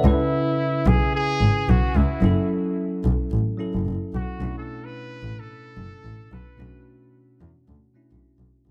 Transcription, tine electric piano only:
0.00 2.18 C#3 medium
0.00 0.19 A4 medium
0.00 0.19 D5 medium
0.04 2.19 C#4 medium
0.04 2.19 E4 medium
0.04 2.20 B4 medium
2.20 3.55 F#3 medium
2.20 3.56 C#4 medium
2.20 3.57 E4 medium
2.25 3.58 A4 medium
3.58 4.40 F#3 medium
3.58 4.40 C#4 medium
3.58 4.41 E4 medium
3.58 4.42 A4 medium
4.38 6.54 B2 medium
4.38 6.55 A3 medium
4.38 6.55 C#4 medium
4.38 6.56 D4 medium
4.44 6.56 E4 medium
6.57 7.91 B2 medium
6.57 7.92 A3 medium
6.57 7.93 C#4 medium
6.57 7.93 D4 medium
6.62 7.94 F#4 medium
7.94 8.70 B2 medium
7.94 8.70 A3 medium
7.94 8.70 C#4 medium
7.94 8.70 D4 medium
7.94 8.70 E4 medium

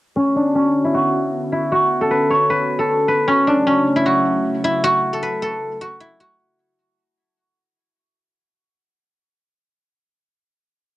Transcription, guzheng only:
0.16 0.42 C#4 medium
0.36 0.61 D4 medium
0.55 3.27 C#4 medium
0.84 1.52 E4 medium
0.94 1.71 F#4 medium
1.52 3.96 E4 medium
1.72 4.05 F#4 medium
2.01 2.79 A4 medium
2.11 2.50 B4 medium
2.30 3.53 C#5 medium
2.50 3.08 B4 medium
2.79 4.99 A4 medium
3.08 5.13 B4 medium
3.28 3.53 C#4 loud
3.47 3.73 D4 medium
3.67 6.57 C#4 medium
3.96 4.64 E4 medium
4.06 4.83 F#4 medium
4.64 6.00 E4 medium
4.84 5.81 F#4 loud
5.13 5.42 A4 medium
5.23 7.28 B4 medium
5.42 7.62 A4 medium
5.81 6.20 F#4 medium
6.00 8.62 E4 medium
6.20 8.64 F#4 medium

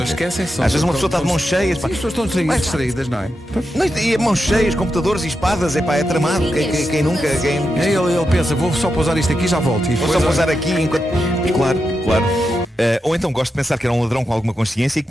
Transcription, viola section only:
0.00 0.66 A#4 medium
0.66 0.98 F4 medium
0.99 1.30 F#4 soft
1.30 1.92 F4 medium
1.92 2.24 A4 soft
2.25 2.57 A#4 soft
2.56 4.15 F4 soft
4.47 4.77 A#4 medium
4.47 4.77 D#5 medium
5.11 5.19 F#4 soft
5.11 5.19 A#4 medium
5.44 5.73 A#4 medium
5.44 5.73 D#5 medium
5.75 5.83 A#4 soft
5.75 5.83 D#5 medium
6.38 6.68 A#4 medium
6.38 6.68 D#5 medium
7.02 7.10 F#4 medium
7.02 7.10 A#4 medium
7.33 7.63 A#4 medium
7.33 7.63 D#5 medium
7.65 7.73 A#4 medium
7.65 7.73 D#5 medium
8.28 8.58 A#4 medium
8.28 8.58 D#5 medium
8.92 9.00 F#4 medium
8.92 9.01 A#4 medium
9.23 9.53 A#4 medium
9.23 9.53 D#5 medium
9.55 9.63 A#4 medium
9.55 9.63 D#5 medium
10.19 10.48 A#4 medium
10.19 10.48 D#5 medium
10.82 10.90 F#4 medium
10.82 10.90 A#4 medium
11.13 11.43 A#4 medium
11.13 11.43 D#5 medium
11.45 11.53 A#4 medium
11.45 11.54 D#5 medium
12.10 12.39 A#4 loud
12.10 12.39 C#5 loud

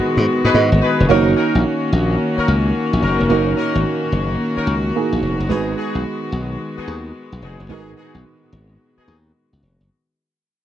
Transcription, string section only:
0.00 1.05 D#3 medium
0.00 1.05 G#3 medium
0.00 1.05 B3 medium
0.00 1.05 F#4 medium
1.09 9.86 D#3 medium
1.09 5.45 A#3 medium
1.09 5.46 C#4 medium
1.09 9.86 F#4 medium
5.50 9.86 G#3 medium
5.50 9.87 B3 medium

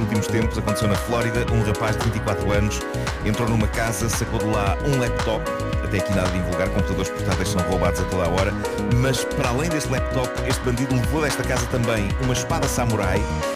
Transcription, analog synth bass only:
0.02 0.13 G#2 medium
0.29 0.40 G#2 medium
0.55 0.66 B1 medium
0.82 0.93 B1 medium
1.09 1.19 B1 medium
1.35 1.46 B1 medium
1.61 1.72 B1 medium
1.88 1.99 B1 medium
2.15 2.25 B1 medium
2.41 2.52 B1 medium
2.68 2.78 B1 medium
2.94 3.05 B1 medium
3.21 3.32 F#1 medium
3.47 3.58 B1 medium
3.74 3.85 F#1 medium
4.00 4.11 F#1 medium
4.27 4.38 B1 medium
4.53 4.64 B1 medium
4.80 4.91 G#1 medium
5.06 5.17 G#1 medium
5.33 5.44 G#1 medium
5.60 5.70 G#1 medium
5.86 5.97 G#1 medium
6.13 6.23 G#1 medium
6.39 6.50 G#1 medium
6.66 6.77 G#1 medium
6.92 7.03 G#1 medium
7.19 7.30 G#1 medium
7.46 7.56 G#2 medium
7.72 7.83 G#1 medium
7.99 8.09 F#1 medium
8.25 8.36 F#1 medium
8.52 8.63 G#2 medium
8.78 8.89 G#2 medium
9.05 9.16 B1 medium
9.31 9.42 B1 medium
9.58 9.69 B1 medium
9.85 9.95 B1 medium
10.11 10.22 B1 medium
10.38 10.48 B1 medium
10.64 10.75 B1 medium
10.91 11.01 B1 medium
11.17 11.28 B1 medium
11.44 11.55 B1 medium
11.70 11.81 F#1 medium
11.97 12.08 B1 medium
12.23 12.34 F#1 medium
12.50 12.61 F#1 medium
12.77 12.87 B1 medium
13.03 13.14 B1 medium
13.30 13.41 D#2 medium

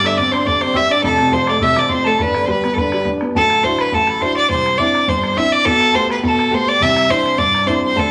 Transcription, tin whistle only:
0.05 0.19 E6 medium
0.17 0.32 D6 medium
0.33 0.48 C6 medium
0.46 0.62 D6 medium
0.75 0.90 E6 medium
0.91 0.97 D6 medium
1.05 1.31 A5 medium
1.05 1.09 B5 medium
1.33 1.49 C6 medium
1.48 1.61 D6 medium
1.61 1.78 E6 medium
1.76 1.88 D6 medium
1.88 2.06 C6 medium
2.04 2.20 A5 medium
2.18 2.47 B5 medium
2.48 2.75 B5 medium
2.77 3.04 B5 medium
3.35 3.65 A5 medium
3.63 3.81 C6 medium
3.79 3.92 B5 medium
3.93 4.11 A5 medium
4.09 4.22 B5 medium
4.20 4.39 C6 medium
4.38 4.50 D6 medium
4.51 4.80 C6 medium
4.79 5.08 D6 medium
5.09 5.39 C6 medium
5.37 5.55 E6 medium
5.54 5.68 D6 loud
5.66 5.97 A5 medium
5.96 6.13 C6 medium
6.11 6.24 B5 medium
6.24 6.29 B5 medium
6.28 6.56 A5 medium
6.54 6.70 C6 medium
6.69 6.84 D6 medium
6.82 7.10 E6 medium
7.11 7.38 C6 medium
7.39 7.70 D6 medium
7.68 7.82 C6 medium
7.83 7.98 C6 medium
7.97 8.11 A5 medium

